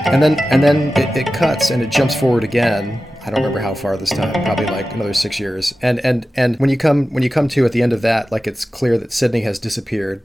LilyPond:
<<
  \new Staff \with { instrumentName = "Harpsichord" } { \time 6/8 \key d \minor \tempo 4. = 54 f''8 e''8 d''8 cis''8 a'8 cis''8 | d''4. r4. | <d, a, f a d' f'>2.~ | <d, a, f a d' f'>2. | }
  \new Staff \with { instrumentName = "Harpsichord" } { \clef bass \time 6/8 \key d \minor << { a4. a4. | a2. | r2. | r2. | } \\ { f8. f,8. a,8. a8. | d4 e4 c4 | r2. | r2. | } >> }
>>